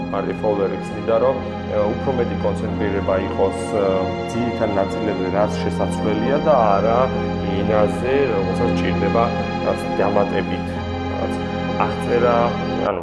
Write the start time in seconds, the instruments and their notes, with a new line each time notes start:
Already playing: violin section G#5
0.00 double bass section F1, felt piano F2, cello section F2, french horn section G#3 G#4, viola section C4, violin section G#4
0.45 felt piano G#3 F4 C5
0.90 felt piano G#3 F4 C5
1.35 felt piano G#3 F4 C5, violin section G5
1.81 felt piano G#3 F4 C5
2.24 felt piano G#3 F4 C5
2.68 felt piano F2, french horn section A#3 F4, viola section C#4, violin section A#4 F5
3.14 felt piano A#3 F4 C#5
3.57 felt piano A#3 F4 C#5
4.02 felt piano A#3 F4 C#5
4.47 felt piano A#3 F4 C#5
4.91 felt piano A#3 F4 C#5
5.33 double bass section F1, felt piano F2, cello section F2, french horn section G#3 G#4, viola section C4, violin section G5
5.81 felt piano G#3 F4 C5
6.24 felt piano G#3 F4 C5
6.68 felt piano G#3 F4 C5, violin section G#4
7.13 felt piano G#3 F4 C5
7.59 felt piano G#3 F4 C5
8.01 felt piano F2, french horn section C4 F4, violin section G#5
8.50 felt piano G#3 F4 C5
8.94 felt piano G#3 F4 C5
9.39 felt piano G#3 F4 C5
9.84 felt piano G#3 F4 C5
10.30 felt piano G#3 F4 C5
10.72 double bass section F1, cello section F2, felt piano F2, french horn section G#3 G#4, viola section C4, violin section G#4 G5
11.22 felt piano G#3 F4 C5
11.67 felt piano G#3 F4 C5
12.14 felt piano G#3 F4 C5
12.60 felt piano G#3 F4 C5